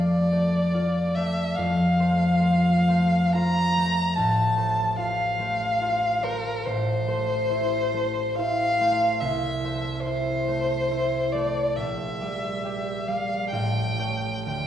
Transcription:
Already playing: harp F2 A3 F4 D5, violin D5
0.32 harp A3 D5
0.74 harp F4 D5
1.15 harp A3 D5, violin E5
1.55 harp F2, violin F5
1.99 harp A3 C5
2.42 harp F4 C5
2.88 harp A3 C5
3.32 harp F4 C5, violin A#5
3.77 harp A3 C5
4.15 harp A1, violin A5
4.57 harp A3 C5
4.98 harp F4 C5, violin F5
5.39 harp A3 C5
5.81 harp F4 C5
6.23 harp A3 C5, violin A#4
6.65 harp A1, violin C5
7.08 harp A3 C5
7.50 harp E4 C5
7.94 harp A3 C5
8.36 harp E4 C5, violin F5
8.81 harp A3 C5
9.21 harp C2, violin E5
9.64 harp A3 C5
10.04 harp E4 C5, violin C5
10.48 harp A3 C5
10.91 harp E4 C5
11.32 harp A3 C5, violin D5
11.76 harp A#1, violin E5
12.20 harp G3 D5
12.65 harp G4 D5
13.07 harp G3 D5, violin F5
13.51 harp A1, violin G5
13.98 harp A3 C#5
14.46 harp D2, violin G5

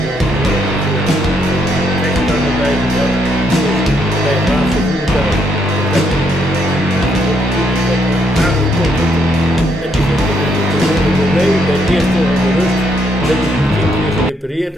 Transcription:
0.20 picked electric bass C#1, distorted electric guitar C#2 G#2 C#3, kick, crash
0.44 picked electric bass G1, distorted electric guitar G2 D3 G3, kick, crash
0.81 crash
1.06 snare, crash
1.24 picked electric bass F#1, distorted electric guitar F#2 C#3 F#3, kick
1.43 crash
1.67 crash
2.04 crash
2.16 picked electric bass B1, distorted electric guitar B2 F#3 B3, kick
2.28 kick, crash
2.65 crash
2.90 crash
3.25 crash
3.50 picked electric bass B1, distorted electric guitar B2 F#3 B3, snare, crash
3.86 picked electric bass C#2, distorted electric guitar C#3 G#3, kick, crash
3.98 picked electric bass G#1, distorted electric guitar G#2 D#3 G#3
4.11 crash
4.47 picked electric bass B1, distorted electric guitar B2 F#3 B3, kick, crash
4.72 kick, crash
5.08 picked electric bass C#1, distorted electric guitar C#2 G#2 C#3, kick, crash
5.32 picked electric bass G1, distorted electric guitar G2 D3 G3, kick, crash
5.68 crash
5.93 snare, crash
6.11 picked electric bass F#1, distorted electric guitar F#2 C#3 F#3, kick
6.29 crash
6.54 crash
6.91 crash
7.03 picked electric bass B1, distorted electric guitar B2 F#3 B3, kick
7.15 kick, crash
7.51 crash
7.75 crash
8.12 crash
8.36 picked electric bass C#1, distorted electric guitar C#2 G#2, kick, snare, crash
8.72 picked electric bass C#1, distorted electric guitar C#2 G#2, crash
8.84 picked electric bass C#1, distorted electric guitar C#2 G#2, kick
8.97 picked electric bass E1, distorted electric guitar E2 B2 E3, crash
9.34 crash
9.58 kick, crash
9.94 picked electric bass C#1, distorted electric guitar C#2 G#2 C#3, kick, crash
10.18 picked electric bass G1, distorted electric guitar G2 D3 G3, kick, crash
10.55 crash
10.69 snare
10.80 snare, crash
10.97 picked electric bass F#1, distorted electric guitar F#2 C#3 F#3, kick
11.15 crash
11.39 crash
11.75 crash
11.88 picked electric bass B1, distorted electric guitar B2 F#3 B3, kick
12.00 kick, crash
12.36 crash
12.60 crash
12.97 crash
13.21 picked electric bass B1, distorted electric guitar B2 F#3 B3, snare
13.42 snare
13.57 picked electric bass C#2, distorted electric guitar C#3 G#3
13.70 picked electric bass G#1, distorted electric guitar G#2 D#3 G#3, high tom
13.82 mid tom
14.18 picked electric bass B1, distorted electric guitar B2 F#3 B3, floor tom

